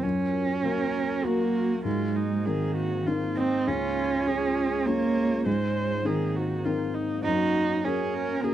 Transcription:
0.03 felt piano F#2, ambient pad F#3 F#4 A#4, cello C#4
0.64 felt piano A#3 F#4 A#4, viola A#4
1.24 felt piano A#3 F#4 A#4, cello A#3, viola F#4
1.85 felt piano G#2, cello G#3, ambient pad A#3 D#4 C5, viola F4
2.16 viola D#4
2.46 cello D#3, felt piano C4 D#4 A#4, viola G#4
2.76 viola F#4
3.07 felt piano C4 D#4 A#4, viola F4
3.37 cello C4, viola D#4
3.67 felt piano C#2, ambient pad G#3 F4 C#5, cello C#4, viola F4
4.27 felt piano C#4 F4 G#4, viola G#4
4.86 cello A#3, felt piano C#4 F4 G#4, viola C#5
5.46 felt piano G#2, cello G#3, ambient pad A#3 D#4 C5, viola C5
6.04 cello D#3, felt piano C4 D#4 A#4, viola G#4
6.36 viola F#4
6.65 felt piano C4 D#4 A#4, viola F4
6.95 viola D#4
7.24 felt piano F#2, ambient pad C#4 C#5, cello D#4, viola F#4
7.84 cello C#4, felt piano C#4 F#4 A#4, viola G#4
8.14 viola A#4
8.43 cello A#3, felt piano C#4 F#4 A#4, viola G#4

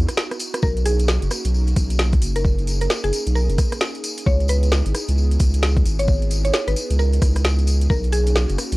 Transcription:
Already playing: analog synth pad B3 D#4 E4 F#4
0.08 cross-stick, closed hi-hat, tambourine
0.17 cross-stick, snare, tambourine
0.31 cross-stick, closed hi-hat, tambourine
0.39 open hi-hat, tambourine
0.54 cross-stick, closed hi-hat, tambourine
0.62 sub bass B1, analog synth pad A#3 C#4 D#4 F#4, synth pluck A#4, kick, tambourine
0.77 closed hi-hat, tambourine
0.85 synth pluck G#4, open hi-hat, tambourine
0.99 closed hi-hat, tambourine
1.08 snare, tambourine
1.22 sub bass F#1, closed hi-hat, tambourine
1.30 cross-stick, open hi-hat, tambourine
1.45 sub bass B1, closed hi-hat, tambourine
1.54 tambourine
1.67 closed hi-hat, tambourine
1.76 sub bass B1, kick, open hi-hat, tambourine
1.90 closed hi-hat, tambourine
1.99 snare, tambourine
2.12 kick, closed hi-hat, tambourine
2.22 sub bass F#1, open hi-hat, tambourine
2.36 synth pluck A#4, closed hi-hat, tambourine
2.45 analog synth pad G#4, kick, tambourine
2.58 closed hi-hat, tambourine
2.67 open hi-hat, tambourine
2.81 synth pluck A#4, closed hi-hat, tambourine
2.90 snare, tambourine
3.04 sub bass F#1, synth pluck G#4, closed hi-hat
3.13 open hi-hat, tambourine
3.27 sub bass B1, closed hi-hat, tambourine
3.35 synth pluck A#4, tambourine
3.49 sub bass F#1, closed hi-hat, tambourine
3.58 kick, cross-stick, open hi-hat, tambourine
3.72 cross-stick, closed hi-hat, tambourine
3.81 snare, tambourine
3.95 closed hi-hat, tambourine
4.04 open hi-hat, tambourine
4.18 closed hi-hat, tambourine
4.26 sub bass C#2, analog synth pad B3 D#4 E4, synth pluck C#5, kick, tambourine
4.40 closed hi-hat, tambourine
4.48 synth pluck B4, open hi-hat, tambourine
4.63 closed hi-hat, tambourine
4.72 snare, tambourine
4.86 sub bass G#1, closed hi-hat, tambourine
4.94 cross-stick, open hi-hat, tambourine
5.08 sub bass C#2, closed hi-hat, tambourine
5.18 tambourine
5.31 closed hi-hat, tambourine
5.40 sub bass C#2, kick, open hi-hat, tambourine
5.54 closed hi-hat, tambourine
5.63 snare, tambourine
5.77 kick, closed hi-hat
5.85 sub bass G#1, open hi-hat, tambourine
5.99 synth pluck C#5, closed hi-hat, tambourine
6.08 kick, tambourine
6.22 closed hi-hat, tambourine
6.31 open hi-hat, tambourine
6.45 synth pluck C#5, closed hi-hat, tambourine
6.53 snare, tambourine
6.67 sub bass G#1, synth pluck B4, closed hi-hat, tambourine
6.76 open hi-hat, tambourine
6.90 sub bass C#2, closed hi-hat, tambourine
6.99 synth pluck A#4, tambourine
7.12 closed hi-hat, tambourine
7.22 sub bass C#2, kick, cross-stick, open hi-hat, tambourine
7.35 cross-stick, closed hi-hat, tambourine
7.44 snare, tambourine
7.59 closed hi-hat, tambourine
7.67 open hi-hat, tambourine
7.81 closed hi-hat, tambourine
7.90 sub bass B1, analog synth pad A#3 C#4 F#4, synth pluck A#4, kick, tambourine
8.03 closed hi-hat, tambourine
8.12 synth pluck G#4, open hi-hat, tambourine
8.26 closed hi-hat, tambourine
8.36 snare, tambourine
8.49 sub bass F#1, closed hi-hat, tambourine
8.58 cross-stick, open hi-hat, tambourine
8.72 sub bass B1, closed hi-hat, tambourine

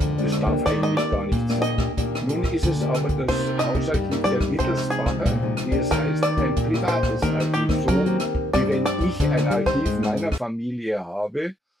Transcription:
Already playing: nylon-string guitar F3 G#3 D4, five-string banjo A#4
0.00 nylon-string guitar F2 D3, kick, closed hi-hat
0.18 nylon-string guitar F3 G#3 D4, closed hi-hat
0.32 cross-stick, closed hi-hat
0.46 nylon-string guitar A#3 D4 G4, kick
0.66 nylon-string guitar D#3, five-string banjo D5, kick, cross-stick, closed hi-hat
0.83 five-string banjo D#5, closed hi-hat
0.97 nylon-string guitar A#3 D4 G4, five-string banjo D5, cross-stick, closed hi-hat
1.12 kick
1.32 nylon-string guitar A#2, kick, closed hi-hat
1.49 nylon-string guitar A#3 D4 G4, cross-stick, closed hi-hat
1.62 five-string banjo D#5, closed hi-hat
1.78 nylon-string guitar A#3 D4 G4, kick, cross-stick
1.97 nylon-string guitar A#2 D#3 A#3 D4 G4, kick, closed hi-hat
2.15 cross-stick, closed hi-hat
2.29 nylon-string guitar A#3 G4, closed hi-hat
2.44 kick, cross-stick
2.63 nylon-string guitar A#2 D3, kick, closed hi-hat
2.80 nylon-string guitar A#3 D4 G4, closed hi-hat
2.94 cross-stick, closed hi-hat
3.09 kick, closed hi-hat
3.28 nylon-string guitar C3 A#3 D#4 G4, five-string banjo C5, kick, cross-stick, crash
3.46 closed hi-hat
3.59 five-string banjo D#5, cross-stick, closed hi-hat
3.74 nylon-string guitar A#3 D#4 G4, kick, closed hi-hat
3.94 nylon-string guitar G2 G3, kick, closed hi-hat
4.11 nylon-string guitar A#3 D#4 G4, cross-stick, closed hi-hat
4.24 nylon-string guitar G3, five-string banjo D5, closed hi-hat
4.40 kick, cross-stick
4.59 nylon-string guitar C3 F3 G#3 D#4, five-string banjo C5, kick, closed hi-hat
4.77 cross-stick
4.90 five-string banjo G#4, closed hi-hat
5.06 nylon-string guitar F3 G#3 D#4, kick, cross-stick
5.25 nylon-string guitar A#2 C3, kick, closed hi-hat
5.42 nylon-string guitar F3 G#3 D#4
5.57 cross-stick, closed hi-hat
5.71 nylon-string guitar A#3 D4 G4, kick, closed hi-hat
5.91 nylon-string guitar D#3, five-string banjo A#4, kick, cross-stick, closed hi-hat
6.23 five-string banjo D5, cross-stick, closed hi-hat
6.37 nylon-string guitar A#3 D4 G4, kick, closed hi-hat
6.56 nylon-string guitar A#2, kick, closed hi-hat
6.73 nylon-string guitar A#3 D4 G4, cross-stick
6.88 nylon-string guitar A#2, five-string banjo C5, closed hi-hat
7.03 kick, cross-stick
7.22 nylon-string guitar D#3 A#3 C4 G4, five-string banjo A#4, kick, closed hi-hat
7.40 cross-stick, closed hi-hat
7.54 five-string banjo G4, closed hi-hat
7.68 nylon-string guitar A#3 C4 G4, kick, cross-stick
7.88 nylon-string guitar D#3 F#3, five-string banjo A#4, kick, closed hi-hat
8.05 nylon-string guitar A#3 C4 G4, closed hi-hat
8.20 cross-stick, closed hi-hat
8.35 kick
8.53 nylon-string guitar G2 F3 G3 C4 D4, five-string banjo D5, kick, cross-stick, closed hi-hat
8.71 nylon-string guitar F3 C4 D4, closed hi-hat
8.86 five-string banjo D5, cross-stick, closed hi-hat
9.00 nylon-string guitar F3 C4 D4, kick, closed hi-hat
9.19 nylon-string guitar D3 F3 C4 D4, kick, closed hi-hat
9.37 cross-stick, closed hi-hat
9.50 nylon-string guitar G3, closed hi-hat
9.66 nylon-string guitar C4 D#4, five-string banjo C5, kick, cross-stick
9.85 nylon-string guitar G#2 G#3, kick, closed hi-hat
10.03 cross-stick
10.17 closed hi-hat
10.32 kick, cross-stick

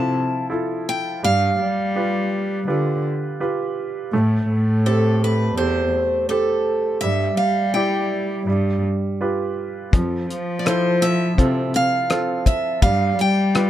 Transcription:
Already playing: cello C3, grand piano F3 E4 F4 A4, steel-string acoustic guitar A5
0.50 grand piano E4 F4 A4
0.89 steel-string acoustic guitar G5
1.23 cello G2, grand piano G3, steel-string acoustic guitar F5
1.60 cello G3
1.95 grand piano F4 G4 B4
2.68 cello D3, grand piano F4 G4 B4
3.40 grand piano F4 G4 B4
4.13 cello A2, grand piano A3
4.49 cello A2
4.86 grand piano C4 G4 A4, steel-string acoustic guitar A4
5.24 steel-string acoustic guitar B4
5.56 cello E2, grand piano G4 A4 C5, steel-string acoustic guitar C5
6.29 grand piano G4 A4 C5, steel-string acoustic guitar A4
7.01 cello G2, grand piano G3, steel-string acoustic guitar E5
7.37 cello G3, steel-string acoustic guitar F5
7.74 grand piano E4 G4 D5, steel-string acoustic guitar G5
8.47 cello G2, grand piano G3
9.21 grand piano F4 G4 B4
9.93 cello F2, grand piano F3, kick, closed hi-hat
10.30 cello F3, closed hi-hat
10.59 steel-string acoustic guitar D5
10.65 grand piano E4 F4 A4, steel-string acoustic guitar C5, cross-stick, closed hi-hat
11.02 steel-string acoustic guitar E5, closed hi-hat
11.38 cello C3, grand piano C4 F4 A4, kick, closed hi-hat
11.74 steel-string acoustic guitar F5, closed hi-hat
12.10 grand piano C4 F4 A4, cross-stick, closed hi-hat
12.46 steel-string acoustic guitar E5, kick, closed hi-hat
12.82 cello G2, grand piano G3, steel-string acoustic guitar F5, kick, closed hi-hat
13.18 cello G3, steel-string acoustic guitar G5, closed hi-hat
13.54 grand piano F4 G4 B4, cross-stick, closed hi-hat

